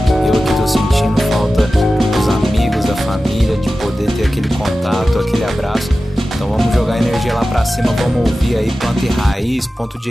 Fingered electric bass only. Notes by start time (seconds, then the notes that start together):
0.07 F#1
0.50 F#1
0.77 G1
0.91 G#1
1.33 A#1
1.74 G#1
2.01 G#2
2.16 B1
2.42 C2
2.57 C#2
2.99 C2
3.41 F1
3.83 B1
4.09 C2
4.25 C#2
4.66 F2
5.08 A#1
5.51 E1
5.76 F1
5.91 F#1
6.34 C#2
6.74 A1
7.16 F#1
7.43 G1
7.58 G#1
8.00 D#2
8.41 C2
8.84 B1
9.10 C2
9.25 C#2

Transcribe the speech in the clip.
eu aqui tô sentindo falta dos amigos, da família, de poder ter aquele contato, aquele abraço. Então vamos jogar energia lá para cima, vamos ouvir aí planta e raiz, ponto de